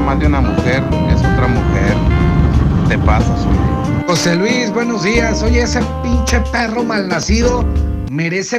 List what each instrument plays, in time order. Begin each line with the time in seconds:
Already playing: fingered electric bass C2, upright piano D3 G3 A#3 D4, tenor saxophone C4
0.23 kick, closed hi-hat
0.44 tenor saxophone E4
0.58 snare, closed hi-hat
0.77 muted fingered electric bass stroke
0.90 fingered electric bass D#2, upright piano D#3 G3 A#3 C4, tenor saxophone D#4, closed hi-hat
1.10 kick
1.22 fingered electric bass A#1, tenor saxophone G4, closed hi-hat
1.43 tenor saxophone G4, snare
1.55 fingered electric bass C2, tenor saxophone F4, closed hi-hat
1.87 fingered electric bass A1, tenor saxophone D#4, snare, closed hi-hat
2.07 tenor saxophone F4, kick
2.20 fingered electric bass G#1, closed hi-hat
2.39 kick
2.53 fingered electric bass G1, kick, closed hi-hat
2.85 closed hi-hat
3.06 fingered electric bass A#1, kick
3.20 tenor saxophone A#3, snare, closed hi-hat
3.49 upright piano F3 G3 A#3 D4, kick, closed hi-hat
3.54 tenor saxophone C4
3.84 tenor saxophone D4, closed hi-hat
4.17 closed hi-hat
4.37 tenor saxophone D#4
4.48 upright piano F3 G3 A#3 D4, snare, closed hi-hat
4.77 tenor saxophone G4, closed hi-hat
4.84 tenor saxophone F4
5.14 fingered electric bass C2, upright piano D#3 G3 A#3 D4, tenor saxophone D#4, closed hi-hat
5.46 tenor saxophone D4, kick, closed hi-hat
5.66 fingered electric bass D#2
5.80 tenor saxophone C4, snare, closed hi-hat
6.12 kick, closed hi-hat
6.32 kick
6.45 closed hi-hat
6.65 snare
6.76 upright piano D#3 G3 A#3 D4, closed hi-hat
7.10 snare, closed hi-hat
7.29 kick
7.41 fingered electric bass G1, upright piano F3 G#3 B3 D4, closed hi-hat
7.61 kick
7.76 kick, closed hi-hat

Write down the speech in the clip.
mal de una mujer es otra mujer. Te pasa, Zuli. José Luis, buenos días. Oye, ese pinche perro malnacido merece